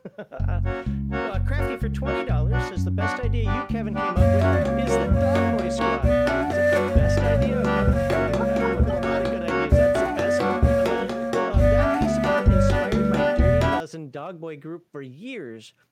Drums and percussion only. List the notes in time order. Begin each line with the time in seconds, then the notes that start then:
4.18 davul low
4.31 davul high
4.41 davul high
4.65 davul high
4.87 davul high
5.11 davul low
5.24 davul high
5.35 davul high
5.59 davul high
5.81 davul high
6.03 davul low
6.27 davul high
6.50 davul high
6.73 davul high
6.95 davul low
7.08 davul high
7.17 davul high
7.31 davul high
7.42 davul high
7.65 davul high
7.78 davul high
7.87 davul low
8.00 davul high
8.10 davul high
8.34 davul high
8.56 davul high
8.79 davul low
8.93 davul high
9.03 davul high
9.25 davul high
9.48 davul high
9.72 davul low
9.86 davul high
9.95 davul high
10.19 davul high
10.40 davul high
10.62 davul low
10.86 davul high
10.99 davul high
11.09 davul high
11.22 davul high
11.33 davul high
11.56 davul low
11.71 davul high
12.02 davul high
12.14 davul high
12.24 davul high
12.47 davul low
12.60 davul high
12.70 davul high
12.92 davul high
13.05 davul high
13.14 davul high
13.39 davul low
13.52 davul high
13.61 davul high